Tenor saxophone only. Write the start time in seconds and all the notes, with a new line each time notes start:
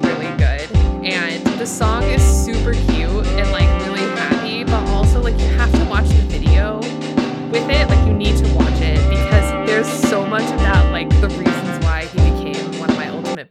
0.04 F3
0.23 F3
2.01 G3
2.18 G3
3.24 G3
3.96 C4
4.16 A#3
4.32 A#3
7.73 G3
7.89 G3
8.96 G3
10.03 G3
10.23 G3
10.59 G3
11.46 F3
11.65 F3